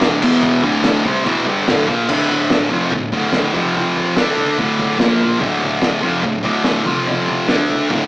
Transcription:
Already playing: distorted electric guitar D2 A2 D3
0.01 snare, crash
0.22 distorted electric guitar E2 B2 E3, kick, crash
0.43 kick, crash
0.63 distorted electric guitar D2 A2 D3, kick
0.84 snare, crash
1.05 distorted electric guitar C3 G3 C4, kick
1.25 distorted electric guitar E2 B2 E3, kick, crash
1.46 distorted electric guitar G2 D3 G3
1.68 distorted electric guitar D2 A2 D3, snare, crash
1.88 distorted electric guitar A#2 F3 A#3, kick
2.09 distorted electric guitar D2 A2 D3, kick, floor tom, crash
2.30 floor tom
2.50 snare, floor tom
2.70 distorted electric guitar F2 C3 F3, floor tom
2.91 distorted electric guitar D2 A2, kick, floor tom
3.12 distorted electric guitar D2 A2 D3, kick, floor tom
3.33 snare, floor tom
3.54 distorted electric guitar F2 C3 F3, kick, floor tom
3.74 floor tom
3.96 kick, floor tom
4.17 distorted electric guitar D3 A3 D4, snare, floor tom
4.37 floor tom
4.58 distorted electric guitar D2 A2 D3, kick, floor tom
4.79 kick, floor tom
4.98 distorted electric guitar A#2 F3 A#3, snare, floor tom
5.20 floor tom
5.39 distorted electric guitar D2 A2 D3, kick, floor tom
5.61 floor tom
5.82 snare, floor tom
6.01 distorted electric guitar F2 C3 F3, floor tom
6.23 distorted electric guitar D2 A2, kick, floor tom
6.43 distorted electric guitar D2 A2 D3, kick, floor tom
6.64 snare, floor tom
6.84 distorted electric guitar F2 C3 F3, kick, floor tom
7.07 floor tom
7.28 kick, floor tom
7.47 distorted electric guitar D3 A3 D4, snare, floor tom
7.70 floor tom
7.89 distorted electric guitar D2 A2 D3, kick, floor tom

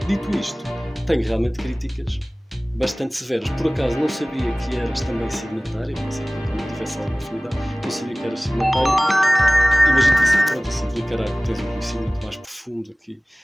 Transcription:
Already playing: upright bass A#1, string section C2 D#3 G3 A#3 D4 F4
0.01 kick, closed hi-hat
0.33 snare, closed hi-hat
0.64 upright bass A#1, string section A#2 G3 A#3 D4 F4, closed hi-hat
0.95 upright bass A#1, closed hi-hat
1.27 closed hi-hat
1.45 kick
1.59 snare, closed hi-hat
1.89 closed hi-hat
2.07 upright bass G1, kick
2.21 closed hi-hat
2.51 upright bass A#1, closed hi-hat
2.83 snare, closed hi-hat
3.16 closed hi-hat
3.44 upright bass C2, string section C3 F3 A#3 D4 D#4 G4, kick, closed hi-hat
3.77 string section C3 F3 A#3 D4 D#4 G4, kick, closed hi-hat
4.09 snare, closed hi-hat
4.26 muted upright bass stroke
4.38 upright bass A#1, string section C3 F3 A#3 D4 D#4 G4, kick, closed hi-hat
4.69 string section C3 F3 A#3 D4 D#4 G4, closed hi-hat
5.01 kick, closed hi-hat
5.33 snare, closed hi-hat
5.65 upright bass A1, closed hi-hat
5.95 upright bass G#1, string section G#2 D#3 A#3 C4 D4 G4, closed hi-hat
6.27 closed hi-hat
6.45 kick
6.59 snare, closed hi-hat
6.89 closed hi-hat
7.08 upright bass A#1, kick
7.21 closed hi-hat
7.51 upright bass G#1, string section G#2 D#3 A#3 C4 D4 G4, kick, closed hi-hat
7.82 string section G#2 D#3 A#3 C4 D4 G4, snare, closed hi-hat
8.14 string section G#2 D#3 A#3 C4 D4 G4, closed hi-hat
8.45 string section C2 D#3 G3 A#3 D4 F4, upright bass C2, kick, closed hi-hat
8.75 string section C2 D#3 G3 A#3 D4 F4, kick, closed hi-hat
9.09 snare, closed hi-hat
9.26 muted upright bass stroke
9.39 upright bass A#1, string section C2 D#3 G3 A#3 D4 F4, kick, closed hi-hat
9.69 string section C2 D#3 G3 A#3 D4 F4, closed hi-hat
10.01 kick, closed hi-hat
10.33 snare, closed hi-hat
10.64 upright bass A#1, string section A#2 G3 A#3 D4 F4, closed hi-hat
10.96 upright bass A#1, string section A#2 G3 A#3 D4 F4, closed hi-hat
11.27 closed hi-hat
11.45 kick
11.59 snare, closed hi-hat
11.89 closed hi-hat
12.07 upright bass G1, kick
12.21 closed hi-hat

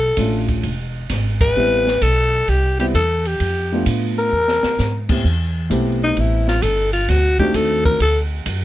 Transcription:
Already playing: upright bass B1, alto saxophone A4
0.17 upright bass A1, upright piano A3 C#4 D4 F4, kick, hi-hat pedal, ride
0.48 kick, ride
0.63 upright bass E1, kick, ride
1.09 upright bass G#1, kick, snare, hi-hat pedal, ride
1.41 alto saxophone B4, kick, ride
1.56 upright bass A1, upright piano G3 B3 C4 E4
1.87 snare
2.02 upright bass B1, alto saxophone A4, kick, hi-hat pedal, ride
2.48 upright bass C2, alto saxophone G4, kick, ride
2.79 upright piano G3 B3 C4 E4, alto saxophone G4, ride
2.94 upright bass E2, alto saxophone A4, kick, hi-hat pedal, ride
3.25 alto saxophone G4, ride
3.40 upright bass F2, kick, ride
3.72 upright piano A3 B3 D4 F4
3.86 upright bass A2, kick, hi-hat pedal, ride
4.18 alto saxophone A#4
4.32 upright bass E2
4.48 snare
4.63 muted upright bass stroke, snare
4.78 upright bass G#2, snare, hi-hat pedal
5.08 upright piano A2 B3 C4 E4 G4, kick, crash
5.24 upright bass E2, kick
5.70 upright bass B1, upright piano A3 B3 C4 E4 G4, kick, hi-hat pedal, ride
6.04 alto saxophone D#4
6.17 upright bass A1, alto saxophone E4, kick, ride
6.47 alto saxophone F4, snare
6.62 upright bass G1, alto saxophone A4, kick, hi-hat pedal, ride
6.93 alto saxophone F4, ride
7.08 upright bass D2, alto saxophone F#4, kick, snare, ride
7.39 upright piano A3 C4 D4 D#4 F#4, alto saxophone G4, kick
7.54 upright bass D#2, alto saxophone A4, kick, hi-hat pedal, ride
7.85 alto saxophone A#4, kick, ride
8.00 upright bass D2, alto saxophone A4, kick, ride
8.46 upright bass F#2, kick, hi-hat pedal, ride

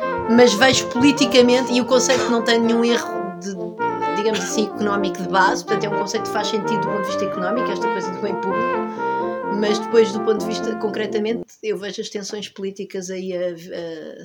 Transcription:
0.01 tuba F2, cornet C5
0.12 cornet A#4
0.24 euphonium F3, french horn A3, cornet A4
0.48 tuba F2, cornet C5
0.59 cornet D5
0.73 euphonium F3, french horn A3, cornet C5
0.94 tuba D#2, cornet A#4
1.19 euphonium G3, french horn A#3, cornet D5
1.31 cornet C5
1.43 tuba A#1, cornet A#4
1.67 euphonium G3, french horn A#3, cornet A4
1.85 cornet A#4
1.90 tuba F2, cornet A4
2.16 euphonium F3, french horn A3
2.26 cornet A#4
2.38 tuba C2, cornet C5
2.51 cornet A#4
2.63 euphonium F3, french horn A3, cornet A4
2.75 cornet G4
2.87 cornet F4
2.93 cornet D#4
3.02 cornet F4
3.08 euphonium F3, french horn A3
3.55 euphonium F3, french horn A3
3.79 tuba A#1, cornet A#4
3.90 cornet A4
4.01 french horn D4, cornet A4
4.06 euphonium F3
4.24 tuba F2, cornet A4
4.47 french horn D4, cornet G4
4.52 euphonium F3
4.70 cornet F4
4.75 tuba A#1
4.97 euphonium F3, french horn D4
5.21 tuba F2
5.44 euphonium F3, french horn D4
5.68 tuba D#2, cornet G4
5.80 cornet A4
5.91 euphonium G3, french horn D#4, cornet A#4
6.14 tuba A#1, cornet G4
6.39 euphonium G3, french horn D#4, cornet A4
6.61 tuba D#2, cornet A#4
6.86 euphonium G3, french horn D#4, cornet C5
7.09 tuba G2, cornet D5
7.32 tuba F2, euphonium G3, french horn D#4, cornet D#5
7.54 tuba F2, cornet C5
7.69 cornet A#4
7.79 euphonium A3, french horn F4, cornet A#4
8.01 tuba C2, cornet A4
8.26 euphonium A3, french horn F4, cornet A#4
8.49 tuba F2, cornet C5
8.72 euphonium A3, french horn F4, cornet A4
8.96 tuba C2, cornet A#4
9.19 euphonium A3, french horn F4, cornet C5
9.43 tuba F2, cornet A#4
9.56 cornet A4
9.66 euphonium A3, french horn F4, cornet G4
9.79 cornet A4
9.90 tuba C2
10.13 euphonium A3, french horn F4, cornet G4
10.36 tuba F2, cornet F4
10.61 euphonium A3, french horn F4
10.83 tuba C2
11.09 euphonium A3, french horn F4
11.30 tuba F2

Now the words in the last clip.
mas vejo politicamente, e o conceito não tem nenhum erro de digamos assim, económico de base, portanto é um conceito que faz sentido do ponto de vista económico, esta coisa do bem público, mas depois do ponto de vista, concretamente, eu vejo as tensões políticas aí a, a